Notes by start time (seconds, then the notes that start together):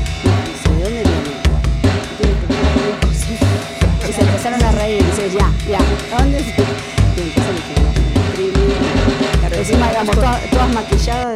0.06 E2, ride
0.26 G2, snare, ride
0.45 muted upright bass stroke, ride
0.65 F2, kick, ride
0.85 muted upright bass stroke, ride
1.05 E2, snare, ride
1.24 muted upright bass stroke, ride
1.45 D2, kick, ride
1.64 muted upright bass stroke, kick, ride
1.84 F#2, snare, ride
2.03 muted upright bass stroke, ride
2.23 A2, kick, snare
2.43 F#2
2.50 snare
2.62 D2, snare
2.76 snare
2.82 muted upright bass stroke
3.02 C2, kick, ride
3.22 E2, ride
3.41 G2, snare, ride
3.61 muted upright bass stroke, ride
3.81 F2, kick, snare, ride
4.01 muted upright bass stroke, ride
4.21 G2, snare, ride
4.40 muted upright bass stroke, ride
4.60 C2, kick, ride
4.80 muted upright bass stroke, ride
5.00 E2, snare, ride
5.20 ride
5.40 G2, kick, ride
5.60 E2, ride
5.79 C2, snare, ride
5.99 muted upright bass stroke, ride
6.18 D2, kick, ride
6.39 F#2, ride
6.58 A2, snare, ride
6.78 muted upright bass stroke, ride
6.98 G2, kick, snare, ride
7.18 muted upright bass stroke, ride
7.37 A2, snare, ride
7.57 muted upright bass stroke, ride
7.76 D2, kick, ride
7.96 kick, ride
8.16 F#2, snare, ride
8.35 muted upright bass stroke, ride
8.55 A2, kick, snare
8.68 snare
8.75 F#2
8.81 snare
8.94 F#1, snare
9.07 snare
9.14 muted upright bass stroke
9.20 snare
9.33 G1, kick, ride
9.53 B1, ride
9.73 D2, snare, ride
9.93 muted upright bass stroke, ride
10.12 B1, kick, ride
10.32 ride
10.52 B1, snare, ride
10.72 ride
10.92 C2, kick, ride
11.12 E2, ride